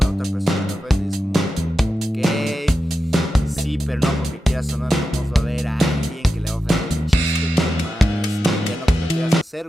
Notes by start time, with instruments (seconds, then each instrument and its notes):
0.01 fingered electric bass G2, kick, closed hi-hat
0.24 closed hi-hat
0.46 snare, closed hi-hat
0.69 closed hi-hat
0.91 fingered electric bass G2, kick, closed hi-hat
1.13 closed hi-hat
1.34 snare, closed hi-hat
1.56 fingered electric bass E2, closed hi-hat
1.79 fingered electric bass A2, kick, closed hi-hat
2.01 closed hi-hat
2.23 snare, closed hi-hat
2.46 closed hi-hat
2.68 fingered electric bass E2, kick, closed hi-hat
2.91 closed hi-hat
3.13 snare, closed hi-hat
3.35 fingered electric bass D2, kick, closed hi-hat
3.56 fingered electric bass D2, closed hi-hat
3.80 closed hi-hat
4.02 snare, closed hi-hat
4.25 closed hi-hat
4.46 fingered electric bass D2, kick, closed hi-hat
4.69 closed hi-hat
4.91 snare, closed hi-hat
5.13 fingered electric bass C#2, closed hi-hat
5.36 fingered electric bass D2, kick, closed hi-hat
5.58 closed hi-hat
5.80 snare, closed hi-hat
6.03 closed hi-hat
6.25 fingered electric bass A1, kick, closed hi-hat
6.47 closed hi-hat
6.69 snare, closed hi-hat
6.91 fingered electric bass D#2, closed hi-hat
7.13 fingered electric bass E2, kick, crash
7.35 ride
7.57 snare, ride
7.79 ride
8.01 fingered electric bass G#2, kick, ride
8.24 ride
8.45 snare, ride
8.66 ride
8.88 fingered electric bass E2, kick, ride
9.10 fingered electric bass E3, ride
9.32 snare, ride